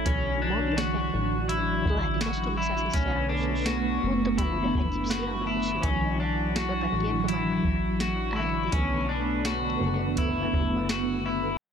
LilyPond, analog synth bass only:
\new Staff \with { instrumentName = "Analog synth bass" } { \clef bass \time 4/4 \key d \major \tempo 4 = 83 b,,4. a,,4 a,,4. | b,,4. fis,,4 fis,,4. | b,,4. a,,4 a,,4. | b,,4. fis,,4 fis,,4. | }